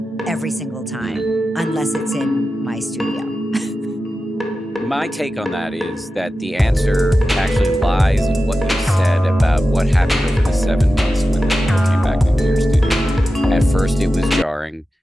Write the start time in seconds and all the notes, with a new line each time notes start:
Already playing: A3 C#4 F#4 C#5
0.19 cross-stick
0.98 E4 G#4
1.16 A4
1.60 E4, cross-stick
1.95 cross-stick
2.12 C#4
2.21 cross-stick
3.00 C#4, cross-stick
3.08 C#4
4.40 cross-stick
4.76 cross-stick
5.02 cross-stick
5.46 cross-stick
5.81 cross-stick
6.59 F#1 A3 C#4 F#4 C#5, kick, closed hi-hat
6.77 A4, closed hi-hat
6.95 closed hi-hat
6.99 closed hi-hat
7.12 kick, closed hi-hat
7.21 cross-stick
7.30 clap, closed hi-hat
7.47 B4, closed hi-hat
7.56 B4, kick, cross-stick
7.65 closed hi-hat
7.74 open hi-hat
7.82 F#1, cross-stick
8.00 kick, closed hi-hat
8.17 E5, closed hi-hat
8.35 closed hi-hat
8.52 closed hi-hat
8.62 cross-stick
8.70 clap, closed hi-hat
8.87 F#2, closed hi-hat
8.97 open hi-hat
9.05 closed hi-hat
9.40 F#1, kick, closed hi-hat
9.58 closed hi-hat
9.75 closed hi-hat
9.80 closed hi-hat
9.93 kick, closed hi-hat
10.02 cross-stick
10.11 clap, closed hi-hat
10.28 closed hi-hat
10.37 kick, cross-stick
10.45 F#1, closed hi-hat
10.54 open hi-hat
10.63 cross-stick
10.80 kick, closed hi-hat
10.98 F#1, clap, closed hi-hat
11.16 closed hi-hat
11.20 closed hi-hat
11.33 closed hi-hat
11.42 cross-stick
11.51 clap, closed hi-hat
11.68 F#2, closed hi-hat
11.77 open hi-hat
11.86 closed hi-hat
12.03 E1, closed hi-hat
12.21 F#1 E5, kick, closed hi-hat
12.38 A4, closed hi-hat
12.56 closed hi-hat
12.61 closed hi-hat
12.74 kick, closed hi-hat
12.83 E4, cross-stick
12.91 clap, closed hi-hat
13.09 closed hi-hat
13.18 kick, cross-stick
13.26 closed hi-hat
13.35 C#4, open hi-hat
13.44 F#1, cross-stick
13.61 kick, closed hi-hat
13.79 closed hi-hat
13.97 closed hi-hat
14.01 closed hi-hat
14.14 closed hi-hat
14.23 C#4, cross-stick
14.31 C#4, clap, closed hi-hat